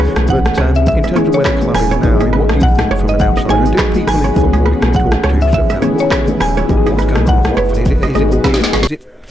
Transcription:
Already playing: C#3 E3 B3 C#4 E4 G#4 C#5 G#5
0.00 B4
0.16 B1, cross-stick, high conga, shaker
0.27 F#5, kick, low conga, shaker
0.45 cross-stick, high conga, shaker
0.58 C#2 C#5, cross-stick
0.75 E5, shaker
0.86 E5, kick, low conga, shaker
1.03 E5, shaker
1.15 E3 B3 C#4 G#4 C#5, high conga, shaker
1.32 C#5, shaker
1.45 B4, kick, cross-stick, clap, shaker
1.61 high conga, shaker
1.74 D#1 B4 G#5, cross-stick, open hi-hat, high conga, low conga
1.91 C#5, shaker
2.02 G#1 F#3 G#3 B3 D#4 F#4 G#4 B4, kick, low conga, shaker
2.20 G#4, high conga, shaker
2.33 B4
2.49 B1, cross-stick, high conga, shaker
2.60 F#5, kick, low conga, shaker
2.78 cross-stick, high conga, shaker
2.91 F#1 C#5
3.08 D#5, shaker
3.19 F#5, kick, low conga, shaker
3.36 D#5, shaker
3.48 G#1 F#3 B3 D#4 G#4 C#5 G#5, high conga, shaker
3.65 shaker
3.78 B4, kick, cross-stick, clap, shaker
3.94 high conga, shaker
4.07 G#1 B4 G#5, cross-stick, open hi-hat, high conga, low conga
4.24 C#5, shaker
4.35 C#2 C#3 E3 B3 C#4 E4 G#4, kick, low conga, shaker
4.53 G#4, high conga, shaker
4.66 B4
4.82 B1, cross-stick, high conga, shaker
4.93 F#5, kick, low conga, shaker
5.11 cross-stick, high conga, shaker
5.24 C#2 C#5, cross-stick
5.41 E5, shaker
5.52 E5, kick, low conga, shaker
5.70 E5, shaker
5.81 D#3 B3 C#4 G#4 C#5, high conga, shaker
5.87 E3
5.98 C#5, shaker
6.11 B4, kick, cross-stick, clap, shaker
6.27 high conga, shaker
6.40 D#1 B4 G#5, cross-stick, open hi-hat, high conga, low conga
6.57 C#5, shaker
6.68 G#1 F#3 G#3 B3 D#4 F#4 G4 B4, kick, low conga, shaker
6.77 G#4
6.86 G#4, high conga, shaker
6.99 B4, shaker
7.15 B1, cross-stick, high conga, shaker
7.27 F#5, kick, low conga, shaker
7.44 cross-stick, high conga, shaker
7.57 F#1 B4 C#5, shaker
7.74 shaker
7.85 kick, low conga, shaker
8.03 D#5, shaker
8.14 G#1 F#3 B3 D#4 G#4 D#5, high conga, shaker
8.32 shaker
8.44 B4, kick, snare, shaker
8.54 snare
8.60 snare, high conga, shaker
8.73 G#1 G#4, snare, high conga, low conga, shaker
8.83 snare

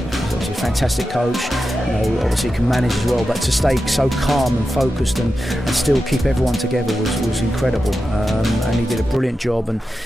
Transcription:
Already playing: B1 B3 B4 D5 F#5
0.13 snare
0.30 closed hi-hat
0.41 snare
0.58 snare, shaker
0.65 B1, kick, closed hi-hat
0.82 kick
0.93 shaker
1.00 snare, closed hi-hat
1.34 snare, closed hi-hat
1.51 B1, snare
1.62 shaker
1.69 closed hi-hat
2.04 closed hi-hat
2.21 B1, kick
2.31 B5, shaker
2.38 snare, closed hi-hat
2.49 kick
2.73 snare, closed hi-hat
2.90 snare
3.08 closed hi-hat
3.18 snare
3.35 snare, shaker
3.42 B1, kick, closed hi-hat
3.60 kick
3.70 shaker
3.77 C#2, snare, closed hi-hat
4.12 snare, closed hi-hat
4.29 snare
4.39 shaker
4.46 closed hi-hat, shaker
4.81 B1, closed hi-hat
4.98 B1, kick
5.08 F#5, shaker
5.15 snare, closed hi-hat
5.26 kick
5.50 snare, closed hi-hat
5.68 snare
5.85 closed hi-hat
5.95 snare
6.12 snare, shaker
6.19 B1, kick, closed hi-hat
6.37 kick
6.47 shaker
6.54 snare, closed hi-hat
6.88 snare, closed hi-hat
7.06 B1, snare
7.16 shaker
7.23 closed hi-hat
7.58 closed hi-hat
7.75 B1, kick
7.86 A5, shaker
7.93 snare, closed hi-hat
8.03 kick
8.27 snare, closed hi-hat
8.45 snare
8.62 closed hi-hat
8.73 snare
8.90 snare, shaker
8.97 B1, kick, closed hi-hat

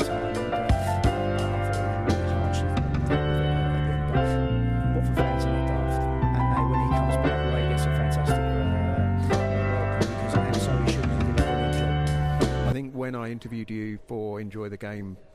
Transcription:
Already playing: A2 C5 E5
0.00 G1 D4 F4 A4 C5 E5, cross-stick, closed hi-hat
0.09 F5
0.34 B4 D5, closed hi-hat
0.52 D5 F5
0.69 F#1 E5 G5, kick, closed hi-hat
0.87 F5 A5
1.03 G1 G2 D4 F4 G4 B4 F5, kick, closed hi-hat
1.12 C5
1.38 closed hi-hat
1.73 closed hi-hat
2.07 F1 D4 F4 G4 C5 G5, snare
2.77 C#2, floor tom
2.94 floor tom
3.10 D2 D3 D4 F#4 A4 C5 F#5
4.13 C2 C4 G4 C5 F5
4.20 A4
4.49 A#1
4.84 B1
5.17 C2 C3 E4 G4 B4 C5 F5
5.27 G5
6.22 B1 A5
6.39 G5 B5
6.57 C2 A5 C6
6.74 A5
6.90 C#2 E5 G5
7.09 C5 E5
7.24 D2 D3 D4 F#4 A4 C5 F#5
8.27 C2 C3 A4 C5 F5
8.63 F1
8.97 F#1
9.30 G1 G2 G4 C5 D5, snare
9.40 E5
10.01 snare
10.33 G1 G2 D4 F4 G4 B4 F5, mid tom
10.53 snare
10.69 C2
10.87 snare
11.03 C#2, floor tom
11.20 floor tom
11.37 D2 D3 D4 F#4 A4 C5 F5, kick, closed hi-hat
11.46 F#5
11.72 closed hi-hat
12.07 closed hi-hat
12.40 C2 D4 F#4 A4 C5 F#5, snare, closed hi-hat

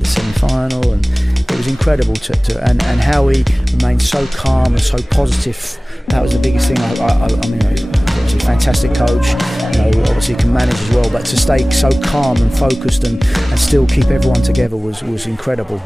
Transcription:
Already playing: B1
0.04 snare, closed hi-hat
0.17 snare, clap, closed hi-hat
0.36 kick, closed hi-hat
0.49 closed hi-hat
0.70 closed hi-hat
0.83 B1, kick, closed hi-hat
1.04 closed hi-hat
1.16 closed hi-hat
1.36 closed hi-hat
1.49 snare, clap, closed hi-hat
1.68 closed hi-hat
1.81 A1, kick, closed hi-hat
2.02 closed hi-hat
2.15 closed hi-hat
2.34 kick, closed hi-hat
2.50 closed hi-hat
2.67 B1, kick, closed hi-hat
2.81 B1, snare, clap, closed hi-hat
3.02 closed hi-hat
3.13 A#1, closed hi-hat
3.34 closed hi-hat
3.47 B1, kick, closed hi-hat
3.67 closed hi-hat
3.80 closed hi-hat
4.00 closed hi-hat
4.13 snare, clap, closed hi-hat
4.32 closed hi-hat
4.46 C#2, closed hi-hat
4.65 kick, closed hi-hat
4.77 kick, closed hi-hat
4.98 B1, closed hi-hat
5.12 B1, kick, closed hi-hat
5.32 snare, closed hi-hat
6.08 B1 F#3 B3 D4, kick, closed hi-hat
6.13 C#5
6.31 closed hi-hat
6.44 closed hi-hat
6.64 closed hi-hat
6.76 snare, clap, closed hi-hat
6.96 closed hi-hat
7.09 A1, kick, closed hi-hat
7.29 closed hi-hat
7.43 closed hi-hat
7.61 kick, closed hi-hat
7.77 closed hi-hat
7.94 B1, kick, closed hi-hat
8.08 B1, snare, clap, closed hi-hat
8.29 closed hi-hat
8.40 A#1, closed hi-hat
8.62 closed hi-hat
8.71 B1 B2 F#3 C#4, kick, closed hi-hat
8.76 C#5
8.81 D4
8.95 closed hi-hat
9.08 closed hi-hat
9.28 closed hi-hat
9.40 snare, clap, closed hi-hat
9.60 closed hi-hat
9.73 C#2, closed hi-hat
9.93 kick, closed hi-hat
10.05 kick, closed hi-hat
10.25 B1, closed hi-hat
10.39 B1, kick, closed hi-hat
10.59 snare, closed hi-hat
10.72 snare, clap, closed hi-hat
10.91 kick, closed hi-hat
11.04 closed hi-hat
11.25 closed hi-hat
11.35 B1 F#3 B3 D4, kick, closed hi-hat
11.41 C#5
11.59 closed hi-hat
11.71 closed hi-hat
11.91 closed hi-hat
12.04 snare, clap, closed hi-hat
12.23 closed hi-hat
12.36 A1, kick, closed hi-hat
12.57 closed hi-hat
12.70 closed hi-hat
12.89 kick, closed hi-hat
13.05 closed hi-hat
13.21 B1, kick, closed hi-hat
13.36 B1, snare, clap, closed hi-hat
13.57 closed hi-hat
13.68 A#1, closed hi-hat
13.89 closed hi-hat
13.99 B1 B2 F#3 C#4, kick, closed hi-hat
14.04 C#5
14.09 D4
14.22 closed hi-hat
14.35 closed hi-hat
14.55 closed hi-hat

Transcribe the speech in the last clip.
the semi-final and it was incredible to, to and, and how he remained so calm and so positive that was the biggest thing. I, I, I mean obviously a fantastic coach you know obviously can manage as well but to stay so calm and focused and, and still keep everyone together was, was incredible.